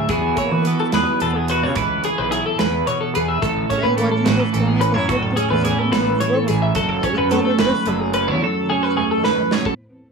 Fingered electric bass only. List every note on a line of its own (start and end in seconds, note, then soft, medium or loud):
0.09 0.30 E2 medium
0.51 0.72 E3 medium
0.93 1.03 E2 medium
1.21 1.64 E2 medium
1.62 1.73 C#3 medium
1.76 1.98 C#2 medium
2.18 2.39 B1 medium
2.60 2.81 E2 medium
3.16 3.37 E2 medium
3.42 3.64 A1 medium
3.85 4.06 A2 medium
4.26 4.37 A1 medium
4.55 4.96 A1 medium
4.96 5.06 F#2 medium
5.09 5.30 F#1 medium
5.51 5.72 E2 medium
5.92 6.14 A1 medium
6.49 6.70 A1 medium
6.75 6.97 F#1 loud
7.17 7.38 F#2 medium
7.60 7.70 F#1 medium
7.86 8.30 F#1 medium
8.28 8.39 E2 medium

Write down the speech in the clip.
No te molestes por nosotras. Tengo allí dos conejos sueltos que se comen los huevos. Ahorita regreso. Y me fui al corral.